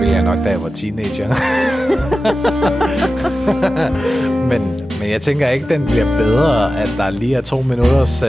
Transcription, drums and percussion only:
0.07 brush sweep, snare
1.04 brush sweep, snare, hi-hat pedal
2.01 brush sweep
2.97 brush sweep, snare, hi-hat pedal
3.93 brush sweep
4.90 brush sweep, snare, hi-hat pedal
5.88 brush sweep, snare
6.85 brush sweep, snare, hi-hat pedal
7.83 brush sweep, snare

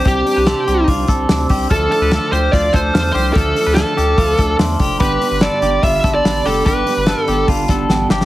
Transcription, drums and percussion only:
0.05 kick, hi-hat pedal, open hi-hat
0.26 hi-hat pedal, open hi-hat
0.46 snare, hi-hat pedal, open hi-hat
0.68 hi-hat pedal, open hi-hat
0.88 kick, hi-hat pedal, open hi-hat
1.07 kick, hi-hat pedal, open hi-hat
1.29 snare, hi-hat pedal, open hi-hat
1.49 kick, hi-hat pedal, open hi-hat
1.71 kick, hi-hat pedal, open hi-hat
1.91 hi-hat pedal, open hi-hat
2.11 snare, hi-hat pedal, open hi-hat
2.33 hi-hat pedal, open hi-hat
2.53 kick, hi-hat pedal, open hi-hat
2.73 kick, hi-hat pedal, open hi-hat
2.95 snare, hi-hat pedal, open hi-hat
3.15 hi-hat pedal, open hi-hat
3.35 kick, hi-hat pedal, open hi-hat
3.56 hi-hat pedal, open hi-hat
3.76 snare, hi-hat pedal, open hi-hat
3.98 hi-hat pedal, open hi-hat
4.18 kick, hi-hat pedal, open hi-hat
4.38 kick, hi-hat pedal, open hi-hat
4.59 snare, hi-hat pedal, open hi-hat
4.79 kick, hi-hat pedal, open hi-hat
5.00 kick, hi-hat pedal, open hi-hat
5.21 hi-hat pedal, open hi-hat
5.41 snare, hi-hat pedal, open hi-hat
5.62 hi-hat pedal, open hi-hat
5.83 kick, hi-hat pedal, open hi-hat
6.04 kick, snare, hi-hat pedal, open hi-hat
6.25 snare, hi-hat pedal, open hi-hat
6.45 hi-hat pedal, open hi-hat
6.66 kick, hi-hat pedal, open hi-hat
6.86 hi-hat pedal, open hi-hat
7.06 snare, hi-hat pedal, open hi-hat
7.28 hi-hat pedal, open hi-hat
7.48 kick, hi-hat pedal, open hi-hat
7.68 kick, snare, hi-hat pedal, open hi-hat
7.90 snare
8.10 snare
8.21 snare

